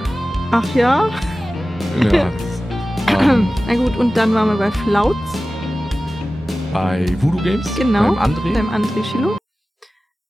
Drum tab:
HH |x---x---x---x---|x---x---x---x---|x---x---x---x---|x---x---x---x---|
SD |----o-------o---|----o----o--o---|----o----o--o---|----o-------o---|
BD |o-o-----o-----o-|--------o-o-----|o-o-----o-------|o-------o-o-----|